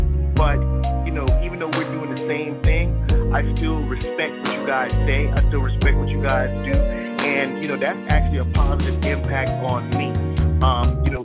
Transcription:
Already playing: C#2 D#3 F#3 C#4 D#4 F4 F#4 C#5 F5
0.36 C2 C3 A#3 C4 D#4 A#4 D5, kick, closed hi-hat
0.84 F5, closed hi-hat
1.28 D#5, muted fingered electric bass stroke, kick, closed hi-hat
1.72 C3 C4 D4 A#4 C5 D5, clap, closed hi-hat
1.80 D#4
2.17 A#4, closed hi-hat
2.64 A1 C5, kick, closed hi-hat
3.09 G#1 G#3 B3 D#4 F#4 A#4 A#5, kick, closed hi-hat
3.13 B3
3.56 closed hi-hat
4.01 B4, muted fingered electric bass stroke, closed hi-hat
4.45 G#3 D#4 F#4 A#4 C5, clap, closed hi-hat
4.50 D#5
4.55 C#5
4.89 G#1, closed hi-hat
5.37 G#1, kick, closed hi-hat
5.81 G1 G3 A#3 D4 F4 A4 A5, kick, closed hi-hat
5.86 A#4
6.29 D5, closed hi-hat
6.69 C#5
6.73 D5, muted fingered electric bass stroke, kick, closed hi-hat
7.18 G3 D4 F4 A4, clap, closed hi-hat
7.22 A#4
7.63 closed hi-hat
8.10 E2 F5, kick, closed hi-hat
8.55 D#2 D#3 C#4 D#4 F4 F#4 A#4 C#5, kick, snare, closed hi-hat
8.80 snare
9.02 D#5, snare, closed hi-hat
9.24 high tom
9.41 E5
9.47 F5, muted fingered electric bass stroke, closed hi-hat, high tom
9.69 mid tom
9.91 D#3 A#3 C#4 D#4 F#4 F#5, closed hi-hat, mid tom
9.95 C#5
10.15 mid tom
10.37 D#2, closed hi-hat, mid tom
10.61 floor tom
10.83 C#2 G4 D#5, closed hi-hat, floor tom
11.06 floor tom

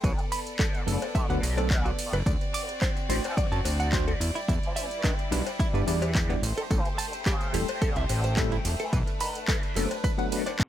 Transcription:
0.04 B1 B3 A4 B4 D5, kick, closed hi-hat, tambourine
0.19 closed hi-hat, tambourine
0.32 B5, open hi-hat, ride, tambourine
0.47 closed hi-hat, tambourine
0.59 A4, kick, clap, closed hi-hat, tambourine
0.75 closed hi-hat, tambourine
0.86 F#1 F#3 A3 B3 D4 A4, open hi-hat, ride, tambourine
1.02 closed hi-hat, tambourine, cowbell
1.15 E5, kick, closed hi-hat, tambourine
1.29 D2 F#3 A3 B3 D4 B4 F#5, closed hi-hat, tambourine
1.43 B1, open hi-hat, ride, tambourine
1.57 F#3 A3 B3 D4 A4 D5, closed hi-hat, tambourine, cowbell
1.70 kick, clap, closed hi-hat, tambourine
1.85 F#4, closed hi-hat, tambourine
1.99 open hi-hat, ride, tambourine
2.13 F#1 B4, closed hi-hat, tambourine
2.26 D2 C4 F#4 D5, kick, closed hi-hat, tambourine
2.41 closed hi-hat, tambourine
2.54 D6, open hi-hat, ride, tambourine
2.69 closed hi-hat, tambourine
2.82 C5, kick, clap, closed hi-hat, tambourine
2.97 closed hi-hat, tambourine
3.09 A1 A3 C4 D4 F#4 C5, open hi-hat, ride, tambourine
3.24 closed hi-hat, tambourine, cowbell
3.37 F#2 D5, kick, closed hi-hat, tambourine
3.52 F#2 A5, closed hi-hat, tambourine
3.65 D2, open hi-hat, ride, tambourine, cowbell
3.80 F#5, closed hi-hat, tambourine
3.92 A3 C4 D4 F#4 C5, kick, clap, closed hi-hat, tambourine
4.08 A4, closed hi-hat, tambourine
4.20 E2 G3 E4, open hi-hat, ride, tambourine
4.35 E4, closed hi-hat, tambourine
4.48 E2 E4, kick, closed hi-hat, tambourine
4.63 closed hi-hat, tambourine
4.76 E5, open hi-hat, ride, tambourine
4.91 closed hi-hat, tambourine
5.04 D4, kick, clap, closed hi-hat, tambourine
5.19 closed hi-hat, tambourine
5.31 B1 G3 B3 D4 E4 B4, open hi-hat, ride, tambourine
5.47 closed hi-hat, tambourine, cowbell
5.59 E4, kick, closed hi-hat, tambourine
5.73 G2 G3 B3 D4 E4 B4 D5, closed hi-hat, tambourine
5.87 E2 G3 B3 D4 E4 D5, open hi-hat, ride, tambourine
6.02 G4, closed hi-hat, tambourine, cowbell
6.15 kick, clap, closed hi-hat, tambourine
6.29 G3 B3 D4 E4 D5, closed hi-hat, tambourine
6.42 A1 A3 G4 C5, open hi-hat, ride, tambourine
6.58 A4, closed hi-hat, tambourine
6.71 A1 A4, kick, closed hi-hat, tambourine
6.85 closed hi-hat, tambourine
6.98 A5, open hi-hat, ride, tambourine
7.13 closed hi-hat, tambourine
7.26 G4, kick, clap, closed hi-hat, tambourine
7.41 closed hi-hat, tambourine
7.53 E1 G3 A3 C4 E4 G4 A4, open hi-hat, ride, tambourine
7.68 closed hi-hat, tambourine, cowbell
7.82 C2 A4, kick, closed hi-hat, tambourine
7.96 C2 E5, closed hi-hat, tambourine
8.09 A1, open hi-hat, ride, tambourine, cowbell
8.24 C5, closed hi-hat, tambourine
8.37 G3 A3 C4 E4 A4, kick, clap, closed hi-hat, tambourine
8.52 E4, closed hi-hat, tambourine
8.65 E1, open hi-hat, ride, tambourine
8.80 A4, closed hi-hat, tambourine
8.93 B1 D4 B4, kick, closed hi-hat, tambourine
9.07 closed hi-hat, tambourine
9.20 B5, open hi-hat, ride, tambourine
9.35 closed hi-hat, tambourine
9.48 A4, kick, clap, closed hi-hat, tambourine
9.63 closed hi-hat, tambourine
9.76 F#1 F#3 A3 B3 D4 A4, clap, open hi-hat, ride, tambourine
9.91 closed hi-hat, tambourine, cowbell
10.04 B4, kick, closed hi-hat, tambourine
10.18 F#3 A3 B3 D4 B4 F#5, closed hi-hat, tambourine
10.32 F#3 A3 B3 D4 B4, open hi-hat, ride, tambourine
10.46 D5, closed hi-hat, tambourine, cowbell
10.59 kick, clap, closed hi-hat, high tom, tambourine

